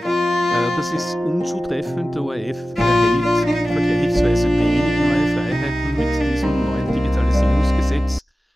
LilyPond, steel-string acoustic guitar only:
\new Staff \with { instrumentName = "Steel-string acoustic guitar" } { \clef bass \time 6/8 \key bes \major \tempo 4. = 44 << { r8 c'8 ees'8 c'4. | r8 d'8 f'8 d'4. | r8 bes8 ees'8 bes4. | } \\ { f,4 f4 c4 | bes,4 f4 f,4 | c4 g4 g,4 | } >> }